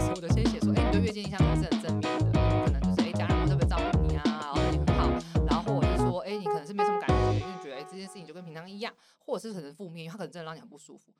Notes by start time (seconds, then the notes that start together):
Already playing: D#4 F#4 B4 D#5
0.16 closed hi-hat
0.29 B1, muted clean electric guitar stroke, kick, closed hi-hat
0.45 G#2, muted clean electric guitar stroke, snare, closed hi-hat
0.62 G#2, muted clean electric guitar stroke, closed hi-hat
0.77 D#4 F#4 B4 D#5, kick, closed hi-hat
0.92 F#2, muted clean electric guitar stroke, closed hi-hat
1.07 muted clean electric guitar stroke, closed hi-hat
1.24 D#2, muted clean electric guitar stroke, closed hi-hat
1.39 D#2 D#4 F#4 B4 D#5, kick, closed hi-hat
1.55 muted clean electric guitar stroke, closed hi-hat
1.72 snare, closed hi-hat
1.87 G#2, muted clean electric guitar stroke, closed hi-hat
2.03 D#4 F#4 B4 D#5, open hi-hat
2.19 A1, muted clean electric guitar stroke, closed hi-hat
2.34 G#1 D#4 F#4 B4 D#5, kick, closed hi-hat
2.51 closed hi-hat
2.67 kick, closed hi-hat
2.82 F#2, muted clean electric guitar stroke, closed hi-hat
2.97 G#2, muted clean electric guitar stroke, snare, closed hi-hat
3.14 G#2, muted clean electric guitar stroke, closed hi-hat
3.29 D#4 F#4 B4 D#5, kick, closed hi-hat
3.45 C#2, muted clean electric guitar stroke, closed hi-hat
3.61 muted clean electric guitar stroke, kick, closed hi-hat
3.77 D#2 D#4 F#4 B4 F5, closed hi-hat
3.93 D#2, muted clean electric guitar stroke, kick, closed hi-hat
4.09 muted clean electric guitar stroke, closed hi-hat
4.25 snare, closed hi-hat
4.40 muted clean electric guitar stroke, closed hi-hat
4.55 B1 D#4 F#4 B4 D#5, open hi-hat
4.72 D2, muted clean electric guitar stroke, closed hi-hat
4.87 C#2 B3 F4 G#4 D#5, kick, closed hi-hat
5.04 snare, closed hi-hat
5.20 closed hi-hat
5.35 D#2, muted clean electric guitar stroke, kick, closed hi-hat
5.51 C#3, muted clean electric guitar stroke, snare, closed hi-hat
5.66 C#3, muted clean electric guitar stroke, closed hi-hat
5.82 B3 F4 G#4 D#5, kick, closed hi-hat
5.98 B2 G#4, muted clean electric guitar stroke, closed hi-hat
6.46 G#4
6.79 G#4
7.08 G#1 D#4 F#4 B4 D#5, kick, crash